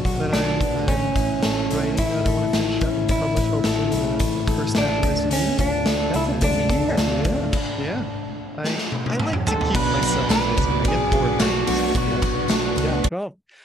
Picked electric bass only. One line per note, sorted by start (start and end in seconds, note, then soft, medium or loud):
0.05 0.28 B1 medium
0.33 0.56 B1 medium
0.61 0.83 B1 medium
0.89 1.11 A1 medium
1.16 1.39 A1 medium
1.45 1.67 A1 medium
1.72 1.94 B1 medium
1.99 2.21 A1 medium
2.26 2.49 A1 medium
2.54 2.77 A1 loud
2.82 3.05 A1 medium
3.10 3.32 A1 medium
3.37 3.60 A1 medium
3.65 3.88 A1 medium
3.93 4.16 B1 medium
4.20 4.43 A1 medium
4.48 4.71 A1 medium
4.77 4.99 A1 medium
5.03 5.49 D2 medium
5.59 5.82 D2 medium
5.87 6.10 D2 medium
6.14 6.37 C#2 medium
6.42 6.65 D2 medium
6.70 6.93 D2 medium
6.98 7.21 D2 medium
7.25 7.48 D2 medium
9.75 9.97 B1 loud
10.02 10.24 B1 loud
10.30 10.52 B1 loud
10.58 10.80 C#2 medium
10.85 11.08 B1 loud
11.12 11.35 B1 medium
11.40 11.62 B1 loud
11.69 11.90 B1 loud
11.95 12.17 B1 loud
12.23 12.45 B1 loud
12.49 12.72 B1 loud
12.76 12.99 C#2 medium
13.05 13.09 B1 medium